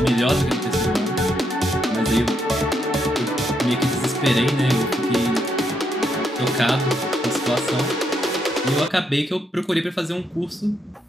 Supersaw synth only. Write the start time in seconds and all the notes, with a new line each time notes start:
0.07 A4 F#5
0.18 F#4
0.29 F#4
0.51 F#4
0.62 F#4
0.73 A4 F#5
0.84 F#4
0.95 F#4
1.06 F#4
1.17 A4 F#5
1.28 F#4
1.39 F#4
1.50 F#5 A5
1.62 F#4
1.73 F#4
1.84 D5 F#5
1.95 A4
2.06 A4
2.28 A4
2.39 A4
2.50 C#5 E5
2.61 A4
2.72 A4
2.83 A4
2.94 A4 C#5
3.05 A4
3.27 D4 B4
3.38 A4
3.49 A4
3.60 A4 C#5
3.71 F#4
3.82 F#4
4.04 F#4
4.15 F#4
4.26 A4 C#5
4.37 F#4
4.48 A4 C#5
4.59 F#4
4.70 F#4
4.92 F#4
5.03 F#4
5.14 A4 C#5
5.26 F#4
5.37 A4 C#5
5.47 F#4
5.58 F#4
5.80 F#4
5.92 F#4
6.03 A4 C#5
6.14 F#4
6.25 A4 C#5
6.36 F#4
6.47 F#4
6.69 F#4
6.80 F#4
6.91 A4 C#5
7.02 F#4
7.13 A4 C#5
7.24 F#4
7.35 F#4
7.57 A4 C#5
7.68 F#4
7.79 F#4
8.01 A4 C#5
8.12 F#4
8.23 F#4
8.45 A4 C#5
8.56 F#4
8.68 F#4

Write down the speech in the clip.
melhor do que a do terceiro ano. mas aí eu, eu meio que desesperei, né? Eu fiquei chocado com a situação. E eu acabei que eu procurei para fazer um curso